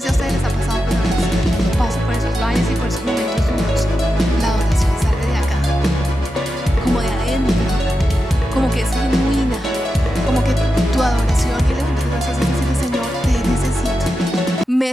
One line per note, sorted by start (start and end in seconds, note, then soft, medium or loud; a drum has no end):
0.00 0.13 F5 medium
0.09 0.93 F#1 loud
0.09 0.27 F#4 loud
0.09 0.27 A4 medium
0.09 0.27 C#5 medium
0.09 0.27 E5 loud
0.09 0.27 G#5 loud
0.09 kick loud
0.09 closed hi-hat medium
0.20 cross-stick medium
0.29 1.09 F#4 loud
0.29 1.09 A4 medium
0.29 1.09 C#5 medium
0.29 1.09 E5 medium
0.29 1.09 G#5 loud
0.29 snare medium
0.29 closed hi-hat medium
0.50 closed hi-hat medium
0.71 0.86 E5 medium
0.71 closed hi-hat medium
0.91 1.10 A1 medium
0.91 snare medium
0.91 closed hi-hat medium
1.05 snare medium
1.12 1.32 F#1 loud
1.12 1.20 F#5 loud
1.12 closed hi-hat medium
1.18 1.40 F#4 medium
1.18 1.40 A4 medium
1.18 1.40 C#5 medium
1.18 1.40 E5 medium
1.18 1.40 A5 medium
1.18 snare medium
1.22 1.37 C#5 medium
1.32 1.72 G#1 loud
1.32 snare medium
1.32 closed hi-hat medium
1.43 1.50 F#4 medium
1.43 1.50 A4 medium
1.43 1.50 C#5 medium
1.43 1.78 E5 medium
1.43 1.50 E5 medium
1.43 1.50 B5 loud
1.43 kick loud
1.43 snare loud
1.53 1.71 F#4 medium
1.53 1.71 A4 medium
1.53 1.71 C#5 medium
1.53 1.71 E5 medium
1.53 1.71 A5 medium
1.53 kick medium
1.53 open hi-hat medium
1.59 snare loud
1.71 2.95 A1 loud
1.71 2.73 A3 medium
1.71 1.91 E4 loud
1.71 1.91 A4 loud
1.71 1.91 B4 medium
1.71 2.74 B4 medium
1.71 1.91 C#5 medium
1.71 2.75 C#5 loud
1.71 2.73 G#5 medium
1.71 1.91 G#5 loud
1.71 kick loud
1.71 closed hi-hat medium
1.84 cross-stick medium
1.94 2.74 E4 medium
1.94 2.74 A4 medium
1.94 2.74 B4 medium
1.94 2.74 C#5 medium
1.94 2.74 G#5 loud
1.94 closed hi-hat medium
2.14 closed hi-hat medium
2.35 2.50 F#5 medium
2.35 closed hi-hat medium
2.56 cross-stick medium
2.56 snare loud
2.56 closed hi-hat medium
2.76 3.15 E4 medium
2.76 3.15 A4 medium
2.76 3.15 B4 medium
2.76 3.15 C#5 medium
2.76 3.15 A5 loud
2.76 closed hi-hat medium
2.96 closed hi-hat medium
3.07 3.34 G#3 loud
3.07 3.35 E4 medium
3.07 3.36 F#4 medium
3.07 3.21 C#5 medium
3.07 3.36 F#5 loud
3.17 3.35 E4 medium
3.17 3.35 G#4 medium
3.17 3.35 B4 medium
3.17 3.35 D5 medium
3.17 3.35 B5 medium
3.17 open hi-hat medium
3.28 3.43 E5 medium
3.36 4.21 G#1 loud
3.36 4.37 G#3 medium
3.36 4.38 E4 medium
3.36 3.56 E4 loud
3.36 4.38 F#4 medium
3.36 3.56 G#4 medium
3.36 3.56 B4 medium
3.36 3.56 D5 loud
3.36 3.56 G#5 loud
3.36 kick loud
3.36 closed hi-hat medium
3.40 4.39 D5 loud
3.48 cross-stick medium
3.58 4.38 E4 loud
3.58 4.38 G#4 medium
3.58 4.38 B4 medium
3.58 4.38 D5 medium
3.58 4.38 G#5 loud
3.58 snare medium
3.58 closed hi-hat medium
3.69 3.84 C#5 medium
3.79 closed hi-hat medium
3.99 4.15 E5 loud
3.99 closed hi-hat medium
4.20 4.39 B1 loud
4.20 snare loud
4.20 closed hi-hat medium
4.40 4.91 G#1 medium
4.40 4.79 E4 medium
4.40 4.79 G#4 medium
4.40 4.79 B4 medium
4.40 4.79 D5 medium
4.40 4.56 G#5 medium
4.40 4.79 B5 medium
4.40 closed hi-hat medium
4.61 closed hi-hat medium
4.71 4.99 G#3 loud
4.71 5.00 E4 medium
4.71 5.00 F#4 medium
4.71 5.00 F#5 loud
4.71 5.06 B5 medium
4.71 kick loud
4.81 5.00 E4 medium
4.81 5.00 G#4 medium
4.81 5.00 B4 medium
4.81 5.00 D5 medium
4.81 5.00 B5 medium
4.81 kick medium
4.81 open hi-hat medium
5.00 6.24 C#2 loud
5.00 6.01 C#3 medium
5.00 6.02 B3 medium
5.00 5.20 F4 loud
5.00 6.03 F4 medium
5.00 5.20 B4 medium
5.00 5.20 C#5 loud
5.00 5.20 D5 medium
5.00 5.20 G#5 loud
5.00 kick loud
5.00 closed hi-hat medium
5.13 cross-stick medium
5.22 6.02 F4 loud
5.22 6.02 B4 medium
5.22 6.02 C#5 medium
5.22 6.02 D5 medium
5.22 6.02 G#5 loud
5.22 closed hi-hat medium
5.43 closed hi-hat medium
5.64 5.79 F5 medium
5.64 closed hi-hat medium
5.84 cross-stick medium
5.84 snare loud
5.84 closed hi-hat medium
6.05 6.44 F4 medium
6.05 6.44 B4 medium
6.05 6.44 C#5 medium
6.05 6.44 D5 medium
6.05 6.44 B5 medium
6.05 closed hi-hat medium
6.25 closed hi-hat medium
6.35 6.63 C#3 loud
6.35 6.64 B3 medium
6.35 6.64 F4 medium
6.35 6.51 C#5 medium
6.35 6.64 D5 loud
6.46 6.64 F4 medium
6.46 6.64 B4 medium
6.46 6.64 C#5 medium
6.46 6.64 D5 medium
6.46 6.64 B5 medium
6.46 open hi-hat medium
6.57 6.71 F5 medium
6.64 7.50 F#1 loud
6.64 7.66 F#3 medium
6.64 7.66 E4 medium
6.64 6.85 F#4 loud
6.64 6.85 A4 medium
6.64 7.68 A4 medium
6.64 6.85 C#5 medium
6.64 6.85 E5 medium
6.64 6.85 G#5 loud
6.64 7.67 G#5 medium
6.64 kick loud
6.64 closed hi-hat medium
6.77 cross-stick medium
6.87 7.67 F#4 loud
6.87 7.67 A4 medium
6.87 7.67 C#5 medium
6.87 7.67 E5 medium
6.87 7.67 G#5 loud
6.87 snare medium
6.87 closed hi-hat medium
7.08 closed hi-hat medium
7.28 7.43 E5 medium
7.28 closed hi-hat medium
7.49 7.68 A1 medium
7.49 snare loud
7.49 closed hi-hat medium
7.69 8.20 F#1 medium
7.69 8.08 F#4 medium
7.69 8.08 A4 medium
7.69 8.08 C#5 medium
7.69 8.08 E5 medium
7.69 7.78 F#5 medium
7.69 8.08 A5 medium
7.69 closed hi-hat medium
7.80 7.95 C#5 medium
7.90 closed hi-hat medium
8.00 8.28 F#3 medium
8.00 8.28 E4 medium
8.00 8.29 G#4 medium
8.00 8.29 A4 loud
8.00 8.35 E5 medium
8.00 kick loud
8.10 8.29 F#4 medium
8.10 8.28 A4 medium
8.10 8.29 C#5 medium
8.10 8.28 E5 medium
8.10 8.29 A5 medium
8.10 kick medium
8.10 open hi-hat medium
8.29 9.53 A1 loud
8.29 9.30 A3 medium
8.29 8.49 E4 loud
8.29 8.49 A4 medium
8.29 8.49 B4 loud
8.29 9.32 B4 medium
8.29 8.49 C#5 medium
8.29 9.31 G#5 medium
8.29 8.49 G#5 loud
8.29 kick loud
8.29 closed hi-hat medium
8.33 9.32 C#5 loud
8.42 cross-stick medium
8.51 9.31 E4 loud
8.51 9.31 A4 medium
8.51 9.31 B4 medium
8.51 9.31 C#5 medium
8.51 9.31 G#5 loud
8.51 closed hi-hat medium
8.72 closed hi-hat medium
8.92 9.08 F#5 loud
8.92 closed hi-hat medium
9.13 cross-stick medium
9.13 snare loud
9.13 closed hi-hat medium
9.33 9.72 E4 medium
9.33 9.72 A4 medium
9.33 9.72 B4 medium
9.33 9.72 C#5 medium
9.33 9.72 A5 medium
9.33 closed hi-hat medium
9.54 closed hi-hat medium
9.64 9.91 G#3 medium
9.64 9.93 E4 medium
9.64 9.93 F#4 medium
9.64 9.79 C#5 medium
9.64 9.93 F#5 loud
9.74 9.93 E4 medium
9.74 9.93 G#4 medium
9.74 9.93 B4 medium
9.74 9.93 D5 medium
9.74 9.93 B5 medium
9.74 open hi-hat medium
9.85 10.00 E5 medium
9.93 10.79 G#1 loud
9.93 10.94 G#3 medium
9.93 10.95 E4 medium
9.93 10.13 E4 loud
9.93 10.96 F#4 medium
9.93 10.13 G#4 medium
9.93 10.13 B4 medium
9.93 10.13 D5 loud
9.93 10.13 G#5 loud
9.93 kick loud
9.93 closed hi-hat medium
9.97 10.96 D5 loud
10.06 cross-stick medium
10.16 10.96 E4 loud
10.16 10.96 G#4 medium
10.16 10.96 B4 medium
10.16 10.96 D5 medium
10.16 10.96 G#5 loud
10.16 snare medium
10.16 closed hi-hat medium
10.26 10.41 C#5 medium
10.36 closed hi-hat medium
10.57 10.72 E5 loud
10.57 closed hi-hat medium
10.77 10.96 B1 loud
10.77 snare loud
10.77 closed hi-hat medium
10.98 11.48 G#1 medium
10.98 11.37 E4 medium
10.98 11.37 G#4 medium
10.98 11.37 B4 medium
10.98 11.37 D5 medium
10.98 11.13 G#5 medium
10.98 11.37 B5 medium
10.98 closed hi-hat medium
11.19 closed hi-hat medium
11.28 11.57 G#3 loud
11.28 11.57 E4 medium
11.28 11.57 F#4 medium
11.28 11.58 F#5 loud
11.28 11.64 B5 medium
11.28 kick loud
11.39 11.57 E4 medium
11.39 11.57 G#4 medium
11.39 11.57 B4 medium
11.39 11.57 D5 medium
11.39 11.57 B5 medium
11.39 kick medium
11.39 open hi-hat loud
11.57 12.82 C#2 loud
11.57 12.59 C#3 medium
11.57 12.59 B3 medium
11.57 11.78 F4 loud
11.57 12.60 F4 medium
11.57 11.78 B4 loud
11.57 11.78 C#5 medium
11.57 11.78 D5 medium
11.57 11.78 G#5 loud
11.57 kick loud
11.57 closed hi-hat medium
11.70 cross-stick medium
11.80 12.60 F4 loud
11.80 12.60 B4 medium
11.80 12.60 C#5 medium
11.80 12.60 D5 medium
11.80 12.60 G#5 loud
11.80 closed hi-hat medium
12.01 closed hi-hat medium
12.21 12.37 F5 medium
12.21 closed hi-hat medium
12.42 cross-stick medium
12.42 snare loud
12.42 closed hi-hat medium
12.62 13.01 F4 medium
12.62 13.01 B4 medium
12.62 13.01 C#5 medium
12.62 13.01 D5 medium
12.62 13.01 B5 medium
12.62 closed hi-hat medium
12.83 closed hi-hat medium
12.92 13.21 C#3 loud
12.92 13.21 B3 medium
12.92 13.22 F4 medium
12.92 13.09 C#5 loud
12.92 13.22 D5 loud
13.03 13.22 F4 medium
13.03 13.22 B4 medium
13.03 13.22 C#5 medium
13.03 13.22 D5 medium
13.03 13.22 B5 medium
13.03 open hi-hat medium
13.14 13.28 F5 medium
13.22 14.06 F#1 loud
13.22 14.23 F#3 medium
13.22 14.24 E4 medium
13.22 13.42 F#4 loud
13.22 13.42 A4 medium
13.22 14.25 A4 loud
13.22 13.42 C#5 medium
13.22 13.42 E5 medium
13.22 13.42 G#5 loud
13.22 14.25 G#5 medium
13.22 kick loud
13.22 closed hi-hat medium
13.35 cross-stick medium
13.44 14.24 F#4 loud
13.44 14.24 A4 medium
13.44 14.24 C#5 medium
13.44 14.24 E5 medium
13.44 14.24 G#5 loud
13.44 snare medium
13.44 closed hi-hat medium
13.65 closed hi-hat medium
13.85 14.01 E5 loud
13.85 closed hi-hat medium
14.06 snare medium
14.06 closed hi-hat medium
14.20 snare medium
14.27 14.35 F#5 medium
14.27 closed hi-hat medium
14.34 14.55 F#4 medium
14.34 14.55 A4 medium
14.34 14.55 C#5 medium
14.34 14.52 C#5 medium
14.34 14.55 E5 medium
14.34 14.55 A5 loud
14.34 snare medium
14.47 snare medium
14.47 closed hi-hat medium
14.57 14.63 F#3 medium
14.57 14.63 E4 medium
14.57 14.63 F#4 medium
14.57 14.63 G#4 medium
14.57 14.63 A4 medium
14.57 14.63 C#5 medium
14.57 14.63 E5 medium
14.57 14.63 B5 loud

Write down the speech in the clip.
si a ustedes les ha pasado, pero a mí sí, cuando paso por esos valles y por esos momentos duros, la adoración sale de acá, como de adentro, como que es genuina, como que tu adoración y levantar los brazos es decirle, Señor, te necesito, me